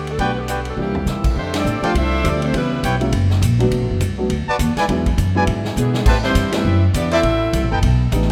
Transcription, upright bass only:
0.00 0.15 D2 medium
0.19 0.74 B1 medium
0.77 1.04 C2 medium
1.06 1.34 C3 medium
1.36 1.64 F2 medium
1.65 1.81 A2 medium
1.82 muted upright bass stroke soft
1.94 2.23 C2 medium
2.24 2.53 D2 medium
2.53 2.82 C#2 medium
2.83 3.12 B1 medium
3.12 3.41 F#1 medium
3.42 3.70 A#1 medium
3.71 3.81 B1 medium
3.81 3.90 A1 medium
3.90 4.00 F#1 medium
4.00 4.29 C2 medium
4.30 4.46 D2 medium
4.47 muted upright bass stroke soft
4.59 4.76 D#2 medium
4.76 muted upright bass stroke soft
4.88 5.17 E2 medium
5.18 5.46 F#2 medium
5.47 5.76 G#2 medium
5.76 6.05 B2 medium
6.06 6.34 A2 medium
6.35 6.64 G2 medium
6.65 6.93 F#2 medium
6.94 7.23 E2 medium
7.23 7.52 A1 medium
7.53 7.63 C2 medium
7.63 7.71 A1 medium
7.72 7.81 F#1 medium
7.82 8.11 B1 medium
8.12 8.31 A1 loud

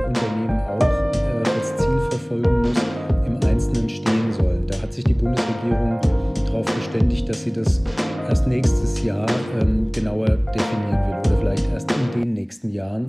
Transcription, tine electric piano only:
0.00 0.76 G2 medium
0.00 0.77 D3 medium
0.00 0.77 F4 medium
0.00 0.78 A#4 medium
0.00 0.16 F5 medium
0.04 0.16 C5 medium
0.17 0.48 F5 medium
0.17 0.47 A#5 medium
0.49 0.68 D5 medium
0.49 0.68 G5 medium
0.68 1.00 C5 medium
0.68 0.99 F5 medium
0.78 2.72 G2 medium
0.78 2.72 D#3 medium
0.78 2.73 C4 medium
0.83 0.90 A4 medium
0.90 2.77 A#4 medium
2.75 3.38 G2 medium
2.75 3.42 D#3 medium
2.75 3.42 C4 medium
2.75 3.42 C5 medium
2.75 2.95 F5 medium
2.97 3.39 D#5 medium
3.39 5.97 G2 medium
3.39 5.98 D3 medium
3.39 5.99 F4 medium
3.44 6.00 A#4 medium
5.26 5.38 C5 medium
5.26 5.37 F5 medium
5.39 5.70 F5 medium
5.39 5.69 A#5 medium
5.71 5.90 D5 medium
5.71 5.89 G5 medium
5.91 6.22 C5 medium
5.91 6.21 F5 medium
6.01 7.94 G2 medium
6.01 7.95 D#3 medium
6.01 7.95 C4 medium
6.06 6.12 A4 medium
6.12 7.99 A#4 medium
7.97 8.60 G2 medium
7.97 8.63 D#3 medium
7.97 8.64 C4 soft
7.97 8.64 C5 medium
7.97 8.17 F5 medium
8.18 8.61 D#5 medium
8.61 11.19 G2 medium
8.61 11.20 D3 medium
8.61 11.21 F4 medium
8.66 11.22 A#4 medium
10.47 10.59 C5 medium
10.47 10.59 F5 medium
10.60 10.91 F5 medium
10.60 10.91 A#5 medium
10.92 11.11 D5 medium
10.92 11.11 G5 medium
11.12 11.43 C5 medium
11.12 11.43 F5 medium
11.23 12.23 G2 medium
11.23 12.23 D#3 medium
11.23 12.23 C4 medium
11.27 11.34 A4 medium
11.34 12.23 A#4 medium

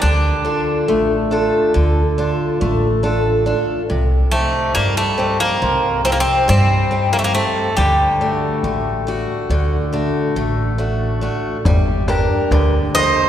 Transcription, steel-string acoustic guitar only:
0.02 0.86 D3 medium
0.45 1.14 D4 soft
0.45 1.14 F4 soft
0.45 1.14 A4 soft
0.88 1.72 A3 medium
1.31 2.00 D4 soft
1.31 2.00 F4 soft
1.31 2.01 A4 soft
1.74 2.58 D3 medium
2.18 2.86 D4 soft
2.18 2.87 F4 soft
2.18 2.87 A4 soft
2.61 3.44 A3 medium
3.03 3.45 D4 soft
3.03 3.46 F4 soft
3.03 3.46 A4 soft
3.46 3.80 D4 soft
3.46 3.81 F4 soft
3.46 3.81 A4 soft
3.90 4.73 C3 medium
4.33 5.01 C4 soft
4.33 5.02 D#4 soft
4.33 5.02 G4 soft
4.75 5.59 G3 medium
5.18 5.87 C4 soft
5.18 5.87 D#4 soft
5.18 5.88 G4 soft
5.62 6.45 C3 medium
6.05 6.74 C4 soft
6.05 6.74 D#4 soft
6.05 6.74 G4 soft
6.48 7.31 G3 medium
6.91 7.33 C4 soft
6.91 7.33 D#4 soft
6.91 7.33 G4 soft
7.34 7.68 C4 soft
7.34 7.69 D#4 soft
7.34 7.69 G4 soft
7.78 8.61 D3 medium
8.21 8.63 A3 soft
8.21 8.89 D4 soft
8.21 8.90 F#4 soft
8.64 9.06 A3 medium
9.07 9.76 A3 soft
9.07 9.76 D4 soft
9.07 9.76 F#4 soft
9.50 10.33 D3 medium
9.93 10.35 A3 soft
9.93 10.62 D4 soft
9.93 10.62 F#4 soft
10.36 10.77 A3 medium
10.78 11.20 A3 soft
10.78 11.21 D4 soft
10.78 11.21 F#4 soft
11.21 11.56 A3 soft
11.21 11.56 D4 soft
11.21 11.57 F#4 soft
11.66 12.08 G3 medium
12.08 12.77 D4 soft
12.08 12.77 G4 soft
12.08 12.78 A#4 medium
12.52 13.29 D3 medium
12.95 13.29 A#3 soft
12.95 13.29 G4 soft
12.95 13.29 A#4 soft

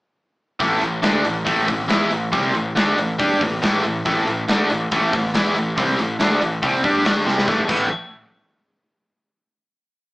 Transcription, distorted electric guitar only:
0.60 0.80 A2 medium
0.60 0.81 E3 loud
0.60 0.81 A3 loud
0.81 0.99 A2 medium
0.81 0.99 E3 medium
1.02 1.23 D3 loud
1.02 1.24 A3 loud
1.02 1.24 D4 loud
1.24 1.42 A2 medium
1.24 1.42 E3 medium
1.45 1.66 A2 medium
1.45 1.66 E3 loud
1.45 1.67 A3 loud
1.67 1.85 A2 medium
1.67 1.85 E3 medium
1.88 2.09 E3 medium
1.88 2.10 B3 loud
1.88 2.11 E4 loud
2.10 2.28 A2 medium
2.10 2.28 E3 medium
2.32 2.53 C3 loud
2.32 2.54 G3 loud
2.32 2.54 C4 loud
2.54 2.72 A2 medium
2.54 2.72 E3 medium
2.75 2.97 D3 medium
2.75 2.97 A3 loud
2.75 2.97 D4 loud
2.97 3.15 A2 medium
2.97 3.15 E3 medium
3.19 3.40 G3 loud
3.19 3.40 D4 medium
3.19 3.41 G4 loud
3.41 3.58 A2 medium
3.41 3.58 E3 medium
3.62 3.83 A2 medium
3.62 3.84 E3 medium
3.62 3.84 A3 medium
3.84 4.01 A2 medium
3.84 4.02 E3 medium
4.05 4.26 A2 medium
4.05 4.27 E3 loud
4.05 4.27 A3 loud
4.27 4.44 A2 medium
4.27 4.45 E3 medium
4.49 4.70 D3 loud
4.49 4.70 A3 loud
4.49 4.70 D4 loud
4.71 4.88 A2 medium
4.71 4.88 E3 medium
4.92 5.12 A2 loud
4.92 5.13 E3 loud
4.92 5.13 A3 loud
5.14 5.31 A2 medium
5.14 5.31 E3 medium
5.35 5.55 E3 medium
5.35 5.56 B3 medium
5.35 5.56 E4 loud
5.57 5.73 A2 medium
5.57 5.73 E3 medium
5.77 5.98 C3 medium
5.77 5.98 G3 loud
5.77 5.98 C4 loud
5.99 6.16 A2 medium
5.99 6.16 E3 medium
6.20 6.41 D3 medium
6.20 6.41 A3 loud
6.20 6.41 D4 loud
6.41 6.58 A2 medium
6.41 6.58 E3 medium
6.62 6.83 C3 medium
6.62 6.83 G3 medium
6.62 6.84 C4 loud
6.84 7.05 G3 medium
6.84 7.05 D4 loud
6.84 7.05 G4 loud
7.05 7.26 D3 medium
7.05 7.26 A3 loud
7.05 7.26 D4 loud
7.26 7.47 C3 medium
7.26 7.47 G3 medium
7.26 7.48 C4 medium
7.47 7.60 A2 medium
7.47 7.60 E3 loud
7.47 7.61 A3 loud
7.68 7.86 A2 medium
7.68 7.86 E3 medium
7.68 7.86 A3 loud

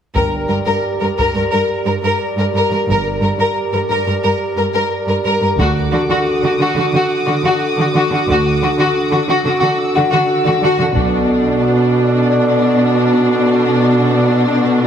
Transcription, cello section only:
0.16 0.22 G2 soft
0.50 0.57 G2 soft
0.67 0.74 G2 soft
1.01 1.08 G2 soft
1.18 1.25 G2 soft
1.35 1.42 G2 soft
1.52 1.58 G2 soft
1.86 1.92 G2 soft
2.03 2.10 G2 soft
2.38 2.44 G2 soft
2.54 2.61 G2 soft
2.71 2.78 G2 soft
2.88 2.95 G2 soft
3.22 3.28 G2 soft
3.39 3.45 G2 soft
3.73 3.80 G2 soft
3.90 3.96 G2 soft
4.06 4.13 G2 soft
4.24 4.31 G2 soft
4.57 4.64 G2 soft
4.74 4.81 G2 soft
5.08 5.15 G2 soft
5.25 5.32 G2 soft
5.42 5.48 G2 soft
5.59 5.66 D3 soft
5.93 5.99 D3 soft
6.09 6.16 D3 soft
6.42 6.49 D3 soft
6.59 6.66 D3 soft
6.75 6.82 D3 soft
6.92 6.99 D3 soft
7.27 7.33 D3 soft
7.44 7.51 D3 soft
7.78 7.85 D3 soft
7.95 8.02 D3 soft
8.11 8.18 D3 soft
8.28 8.35 D3 soft
8.62 8.69 D3 soft
8.78 8.85 D3 soft
9.12 9.18 D3 soft
9.28 9.35 D3 soft
9.46 9.52 D3 soft
9.62 9.69 D3 soft
9.96 10.03 D3 soft
10.12 10.19 D3 medium
10.46 10.53 D3 soft
10.63 10.69 D3 medium
10.79 10.86 D3 soft
10.95 14.87 B2 medium

